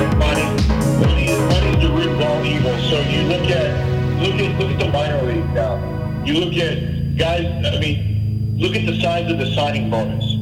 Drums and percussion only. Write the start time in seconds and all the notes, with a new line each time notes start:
0.12 kick
0.35 open hi-hat
0.58 kick, snare
0.70 snare
0.81 open hi-hat
1.04 kick
1.27 open hi-hat
1.50 kick, snare
1.73 kick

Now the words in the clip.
Money, money is money's the root of all evil. So you look at look at look at the minor leagues now. You look at guys. I mean, look at the size of the signing bonus.